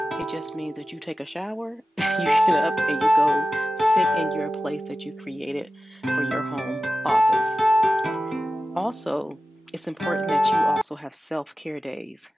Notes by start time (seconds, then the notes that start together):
Already playing: C3 G4 A4 C5 D5
0.11 E4
1.99 G3 G4
2.26 A4
2.51 G4
2.77 C5
3.01 A4
3.27 G4
3.52 C5
3.79 A4
3.96 G3
4.03 G4
6.03 C3 C5
6.31 E5
6.58 D5
6.83 C5
7.08 A4
7.33 G4
7.58 A4
7.83 G4
8.04 E3 E4
8.31 C4
10.00 G3 G4
10.28 A4
10.45 A4
10.52 G4
10.76 A4